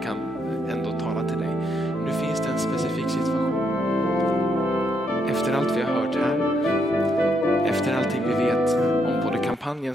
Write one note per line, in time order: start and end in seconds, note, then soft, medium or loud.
0.00 0.40 C2 soft
0.00 0.38 E4 medium
0.00 0.38 E4 soft
0.00 0.36 G4 soft
0.00 0.38 A4 medium
0.36 1.94 E2 soft
0.36 0.64 C4 medium
0.36 1.41 E4 medium
0.36 1.40 G4 medium
0.36 0.91 G4 medium
0.63 0.89 B3 medium
0.90 1.43 A3 medium
0.90 1.15 A4 medium
1.16 1.43 G4 medium
1.42 1.94 G3 medium
1.42 1.94 E4 medium
1.42 1.95 G4 medium
1.42 1.68 A4 medium
1.68 1.94 G4 medium
1.94 3.48 A1 medium
1.94 2.72 A3 medium
1.94 2.46 E4 medium
1.94 2.98 E4 medium
1.94 2.98 C5 medium
2.47 2.73 C4 medium
2.74 2.86 B3 medium
2.74 2.85 F4 medium
2.98 3.53 C4 loud
2.98 3.51 E4 medium
2.98 4.01 E4 medium
2.98 3.50 C5 medium
3.50 4.90 C2 medium
3.50 3.76 A3 loud
3.50 4.55 A4 medium
3.50 4.53 C5 medium
3.77 4.02 G3 medium
4.03 4.57 F3 loud
4.03 4.31 A4 medium
4.29 5.07 G4 medium
4.55 4.82 E3 medium
4.55 5.06 A4 medium
4.55 5.06 C5 medium
5.07 5.19 F1 medium
5.07 5.82 A3 loud
5.07 5.83 F4 medium
5.07 5.19 A4 medium
5.07 5.19 D5 medium
5.33 5.46 F1 medium
5.33 5.46 A4 medium
5.33 5.45 D5 medium
5.60 5.72 F1 medium
5.60 5.72 A4 medium
5.60 5.72 D5 medium
5.86 5.98 F1 medium
5.86 6.15 C4 loud
5.86 5.98 A4 medium
5.86 5.99 D5 medium
6.12 6.24 F1 medium
6.12 6.66 D4 loud
6.12 6.37 A4 medium
6.12 6.25 A4 medium
6.12 6.25 D5 medium
6.38 6.50 F1 medium
6.38 6.51 A4 medium
6.38 6.51 D5 medium
6.64 6.76 G1 medium
6.64 7.43 E4 loud
6.64 7.19 G4 medium
6.64 6.78 B4 medium
6.64 6.76 D5 medium
6.91 7.03 G1 medium
6.91 7.03 B4 medium
6.91 7.04 D5 medium
7.16 7.29 G1 medium
7.16 7.45 B4 loud
7.16 7.30 B4 medium
7.16 7.29 D5 medium
7.42 7.55 G1 medium
7.42 8.22 D4 medium
7.42 7.72 F4 loud
7.42 7.57 B4 medium
7.42 7.55 D5 medium
7.68 7.82 G1 medium
7.68 7.97 G3 loud
7.68 7.83 B4 medium
7.68 7.81 D5 medium
7.96 8.08 G1 medium
7.96 8.25 A3 loud
7.96 8.09 B4 medium
7.96 8.08 D5 medium
8.22 8.77 G#1 medium
8.22 9.03 B3 loud
8.22 8.48 E4 medium
8.22 8.79 D5 medium
8.22 8.72 E5 medium
8.49 8.61 F4 medium
8.76 9.30 A1 medium
8.76 9.29 E4 medium
8.76 9.33 C5 medium
8.76 9.03 E5 medium
9.03 9.30 C4 medium
9.03 9.32 F5 medium
9.30 9.54 G1 medium
9.30 9.54 B3 medium
9.30 9.54 G4 medium
9.30 9.54 D5 medium
9.30 9.54 G5 medium